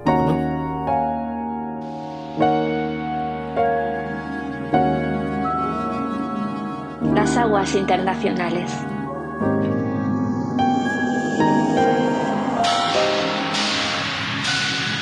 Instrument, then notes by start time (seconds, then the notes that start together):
grand piano
0.05 D#2 D#3 C#4 F#4 C#5 F#5 A#5
0.87 C#5 F5 G#5
2.37 D#3 A#3 D#4 A#4 C#5
2.42 F#5
3.56 A#4 C#5 F5
4.72 D#2 D#3 C#4 D#4 F#4 A#4 C#5 F#5
7.01 D#2 D#3
7.07 C#4 E4
7.12 G4
9.41 G#2 D#3 A#3 C4 G4
10.59 G5
11.37 D#3 G#3 A#3 D#4 A#5
11.77 A#4 C5 G5
12.57 F5
12.95 G4 C5 D#5